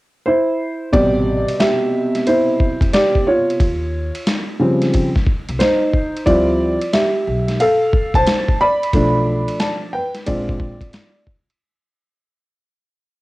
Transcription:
0.26 upright piano E4 C5
0.93 upright bass A1, upright piano B2 C3 G3 G4 D5, kick, ride
1.48 ride
1.60 upright piano G4 E5, snare, hi-hat pedal, ride
2.15 snare, ride
2.27 upright piano E4 C5, ride
2.60 kick
2.81 upright bass F1, kick, ride
2.93 upright piano G4 D5, snare, hi-hat pedal, ride
3.15 kick
3.27 upright piano F4 C#5
3.50 ride
3.60 upright bass D#2, kick, ride
4.15 ride
4.27 snare, hi-hat pedal, ride
4.59 upright piano C#3 F3 G3 C4
4.82 snare, ride
4.94 kick, ride
5.15 kick, snare
5.27 kick
5.49 upright bass C2, ride
5.59 upright piano D#4 C5, snare, hi-hat pedal, ride
5.93 kick
6.17 ride
6.26 upright bass D2, upright piano F3 G3 C4 E4 F4 D5, kick, ride
6.81 ride
6.93 upright piano G4 E5, snare, hi-hat pedal, ride
7.27 upright bass B1
7.48 snare, ride
7.60 upright piano A4 F5, ride
7.93 kick
8.14 upright bass C2, upright piano C5 A5, kick, ride
8.27 snare, hi-hat pedal, ride
8.48 kick
8.61 upright piano D5 B5
8.83 ride
8.93 upright bass B1, upright piano F3 A3 D4, kick, ride
9.48 ride
9.60 upright piano D5 A5, snare, hi-hat pedal, ride
9.93 upright piano B4 G5
10.15 snare, ride
10.26 upright bass A#1, upright piano G#3 C4 D4 F4 D5, kick, ride
10.49 kick
10.60 kick
10.81 upright bass G#1, kick, ride
10.93 snare, hi-hat pedal, ride
11.27 kick
11.50 ride

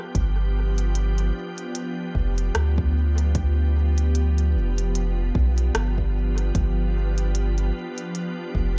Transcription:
Already playing: ambient pad F3 B3 D4 G4
0.15 sub bass G1, kick, closed hi-hat
0.38 ambient pad D4
0.78 closed hi-hat
0.95 closed hi-hat
1.18 closed hi-hat
1.58 closed hi-hat
1.75 closed hi-hat
2.15 sub bass F1, kick
2.38 closed hi-hat
2.55 sub bass D2, cross-stick, closed hi-hat
2.78 kick
3.18 closed hi-hat
3.35 kick, closed hi-hat
3.98 closed hi-hat
4.15 closed hi-hat
4.38 closed hi-hat
4.55 sub bass F1
4.78 closed hi-hat
4.95 closed hi-hat
5.35 sub bass B1, kick
5.58 closed hi-hat
5.75 sub bass G1, cross-stick, closed hi-hat
5.98 kick
6.38 closed hi-hat
6.55 sub bass G1, kick, closed hi-hat
7.18 closed hi-hat
7.35 closed hi-hat
7.58 closed hi-hat
7.98 closed hi-hat
8.15 closed hi-hat
8.55 sub bass F1, kick

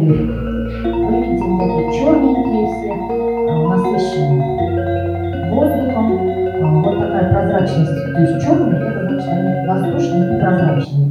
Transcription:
0.09 bronze metallophone A#3 A#4, kettle gongs A#4
0.14 kettle gongs A#1, bronze metallophone C#5
0.28 bronze metallophone B4
0.37 bronze metallophone A#4
0.47 bronze metallophone C#5
0.56 bronze metallophone B4
0.66 bronze metallophone A#4
0.75 bronze metallophone C#5
0.84 kettle gongs B3, bronze metallophone F4 F5
0.93 bronze metallophone A#5
1.03 bronze metallophone F#5
1.12 bronze metallophone F5
1.22 bronze metallophone F#5
1.31 bronze metallophone F5
1.41 bronze metallophone A#5
1.50 bronze metallophone F#5
1.59 bronze metallophone A#3 A#4 A#5
1.69 bronze metallophone F5
1.78 bronze metallophone F#5
1.88 bronze metallophone A#5
1.98 bronze metallophone F5
2.07 bronze metallophone F#5
2.16 bronze metallophone A#5
2.25 bronze metallophone F#5
2.35 kettle gongs B3, bronze metallophone F4 F5
2.45 bronze metallophone A#5
2.53 bronze metallophone F#5
2.64 bronze metallophone F5
2.72 bronze metallophone F#5
2.82 bronze metallophone F5
2.91 bronze metallophone A#5
3.00 bronze metallophone F#5
3.09 bronze metallophone A#3 A#4 A#5, kettle gongs A#4
3.20 bronze metallophone F5
3.28 bronze metallophone F#5
3.37 bronze metallophone A#5
3.48 bronze metallophone F5
3.56 bronze metallophone A#5
3.65 bronze metallophone B5
3.75 bronze metallophone A#5
3.84 kettle gongs B3, bronze metallophone F#4 F#5
3.94 bronze metallophone C#5
4.03 bronze metallophone F5
4.13 bronze metallophone F#5
4.21 bronze metallophone F5
4.31 bronze metallophone A#5
4.40 bronze metallophone F5
4.49 bronze metallophone F#5
4.58 kettle gongs F#2, bronze metallophone F3 F4 F5
4.67 bronze metallophone B4
4.77 bronze metallophone C#5
4.87 bronze metallophone F5
4.96 bronze metallophone B4
5.06 bronze metallophone F5
5.15 bronze metallophone F#5
5.24 bronze metallophone F5
5.33 kettle gongs B3, bronze metallophone C#4 C#5
5.43 bronze metallophone F#5
5.52 bronze metallophone F5
5.62 bronze metallophone C#5
5.71 bronze metallophone F5
5.81 bronze metallophone C#5
5.89 bronze metallophone F#5
5.99 bronze metallophone F5
6.08 bronze metallophone F#3 F#4 F#5, kettle gongs F#4
6.19 bronze metallophone C#5
6.28 bronze metallophone F5
6.37 bronze metallophone F#5
6.46 bronze metallophone C#5
6.55 bronze metallophone F#5
6.64 bronze metallophone A#5
6.74 bronze metallophone F#5
6.84 kettle gongs B3, bronze metallophone F4 F5
6.92 bronze metallophone B4
7.02 bronze metallophone C#5
7.11 bronze metallophone F5
7.20 bronze metallophone C#5
7.31 bronze metallophone F#5
7.39 bronze metallophone C#5
7.50 bronze metallophone F5
7.59 kettle gongs C#3, bronze metallophone C#3 C#4 C#5
7.68 bronze metallophone A#4
7.77 bronze metallophone B4
7.87 bronze metallophone C#5
7.96 bronze metallophone A#4
8.06 bronze metallophone C#5
8.15 bronze metallophone F5
8.25 bronze metallophone C#5
8.34 kettle gongs B3, bronze metallophone B3 B4
8.44 bronze metallophone F5
8.53 bronze metallophone C#5
8.62 bronze metallophone B4
8.71 bronze metallophone C#5
8.81 bronze metallophone A#4
8.89 bronze metallophone C#5
9.00 bronze metallophone B4
9.09 bronze metallophone C#3 C#4 C#5, kettle gongs C#4
9.19 bronze metallophone F#5
9.27 bronze metallophone F5
9.36 bronze metallophone C#5
9.47 bronze metallophone F#5
9.54 bronze metallophone C#5
9.64 bronze metallophone B4
9.75 bronze metallophone C#5
9.84 kettle gongs B3, bronze metallophone F4 F5
9.93 bronze metallophone B4
10.03 bronze metallophone C#5
10.12 bronze metallophone F5
10.21 bronze metallophone C#5
10.31 bronze metallophone F#5
10.40 bronze metallophone C#5
10.49 bronze metallophone F5
10.58 kettle gongs A#2, bronze metallophone C#3 C#4 C#5
10.68 bronze metallophone A#4
10.77 bronze metallophone B4

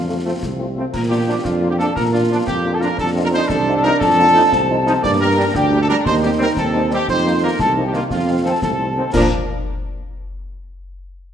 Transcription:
Already playing: tuba F2, euphonium D4, trumpet section F4, flute section F5
0.08 french horn section A3 C4 F4
0.25 french horn section A3 C4 F4, trombone section A3 C4
0.43 tuba C2, concert bass drum, snare
0.58 french horn section A3 C4 F4
0.76 french horn section A3 C4 F4, trombone section A3 C4
0.92 tuba A#2, euphonium A#3, trumpet section A#4, flute section A#5, concert bass drum, snare, crash
1.09 french horn section A#3 D4 F4, trumpet section G4, flute section G5
1.27 trombone section F3 D4, french horn section A#3 D4 F4
1.44 tuba F2, euphonium D4, trumpet section F4, flute section F5, concert bass drum, snare
1.61 french horn section A#3 D4 F4
1.70 trumpet section G4, flute section G5
1.77 trombone section F3 D4, french horn section A#3 D4 F4, trumpet section A4, flute section A5, snare
1.94 tuba A#2, euphonium A#3, trumpet section A#4, flute section A#5, concert bass drum, snare
2.12 french horn section A#3 D4 F4, trumpet section F4, flute section F5
2.29 trombone section F3 D4, french horn section A#3 D4 F4
2.47 tuba F2, trumpet section G4, flute section G5, concert bass drum, snare
2.64 french horn section A#3 D4 F4
2.73 trumpet section A4, flute section A5
2.80 trombone section F3 D4, french horn section A#3 D4 F4, trumpet section A#4, flute section A#5, snare
2.98 tuba F2, euphonium D4, trumpet section A4, flute section A5, concert bass drum, snare
3.15 french horn section C4 D#4 F4
3.24 trumpet section A#4, flute section A#5
3.32 trombone section F3 D#4, french horn section C4 D#4 F4, trumpet section C5, flute section C6
3.48 tuba C2, trumpet section A4, flute section A5, concert bass drum, snare
3.68 french horn section C4 D#4 F4
3.75 trumpet section A4, flute section A5
3.83 trombone section F3 D#4, french horn section C4 D#4 F4, trumpet section A#4, flute section A#5, snare
3.99 tuba F2, trumpet section A4, flute section A5, concert bass drum, snare
4.18 french horn section C4 D#4 F4
4.35 trombone section F3 D#4, french horn section C4 D#4 F4
4.52 tuba C2, euphonium C4, concert bass drum, snare
4.69 french horn section C4 D#4 F4
4.86 trombone section F3 D#4, french horn section C4 D#4 F4, snare
5.03 tuba G2, euphonium A#3, trumpet section D5, flute section D6, concert bass drum, snare, crash
5.20 french horn section G3 D4, trumpet section A#4, flute section A#5
5.37 french horn section G3 D4, trombone section G3 D4
5.55 tuba D2, euphonium D4, trumpet section G4, flute section G5, concert bass drum, snare
5.72 french horn section G3 D4
5.81 trumpet section A4, flute section A5
5.88 french horn section G3 D4, trombone section G3 D4, trumpet section A#4, flute section A#5, snare
6.04 tuba D#2, euphonium D#4, trumpet section C5, flute section C6, concert bass drum, snare
6.22 french horn section G3 C4 D#4, trumpet section G4, flute section G5
6.38 trombone section G3 C4, french horn section G3 C4 D#4, flute section A#5
6.42 trumpet section A#4
6.57 tuba D#2, euphonium C4, trumpet section A4, flute section A5, concert bass drum, snare
6.74 french horn section G3 C4 D#4
6.90 french horn section G3 C4 D#4, trombone section G3 C4, trumpet section G4, flute section G5, snare
7.08 tuba F2, euphonium D#4, trumpet section C5, flute section C6, concert bass drum, snare
7.25 french horn section F3 A#3 D#4
7.42 trombone section D#3 A#3, french horn section F3 A#3 D#4, trumpet section A#4, flute section A#5
7.59 tuba C2, trumpet section A4, flute section A5, concert bass drum, snare
7.76 french horn section F3 A#3 D#4
7.83 trumpet section G4, flute section G5
7.92 trombone section D#3 A#3, french horn section F3 A#3 D#4, trumpet section F4, flute section F5, snare
8.10 tuba F2, euphonium C4, trumpet section F4, flute section F5, concert bass drum, snare
8.27 french horn section F3 C4 D#4
8.44 trombone section D#3 C4, french horn section F3 C4 D#4, trumpet section A4, flute section A5
8.62 tuba C2, euphonium A3, trumpet section A4, flute section A5, concert bass drum, snare
8.79 french horn section F3 C4 D#4
8.96 trombone section D#3 C4, french horn section F3 C4 D#4
9.13 tuba A#2, french horn section F3 A#3 D4, trombone section F3 D4, trumpet section A#4, flute section A#5, concert bass drum, snare, crash

